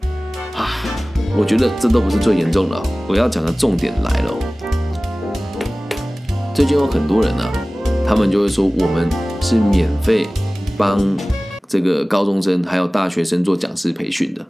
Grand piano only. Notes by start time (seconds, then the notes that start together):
0.84 A3 C4 D4 F#4
1.15 G2 A#3 D4 F4 A4
2.09 G3 A#3 D4 F4 A4
2.72 A3 C4 D#4 F4 G4
4.28 A#3 C4 D4 F4 G4
5.22 G#3 C4 D#4 F4 G4
5.54 G#3 A#3 B3 D4 F4
6.79 G3 A#3 C4 D#4 F4
7.54 G3 A#3 C4 C#4 F4
7.85 G3 A#3 C4 C#4 F4
9.10 F3 A3 C4 D4 F4
9.60 F3 A3 C4 D4 F4
10.85 G#3 A#3 C#4 D4 F#4
11.17 F#3 A#3 C#4 D#4 F4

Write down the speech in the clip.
啊。我觉得这都不是最严重的，我要讲的重点来了。最近有很多人呢，他们就会说我们是免费帮这个高中生还有大学生做讲师培训的。